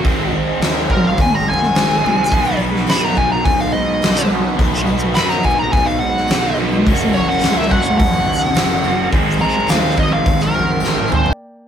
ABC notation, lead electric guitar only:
X:1
M:4/4
L:1/16
Q:1/4=106
K:Cblyd
V:1 name="Lead electric guitar"
B2 z4 B f a b a6- | a2 z2 c' b a b a f e4 z2 | z4 c' b a b a f g4 z2 | z2 d g2 _f g2 g8 |
z2 b2 f2 e f2 B4- B =c2 |]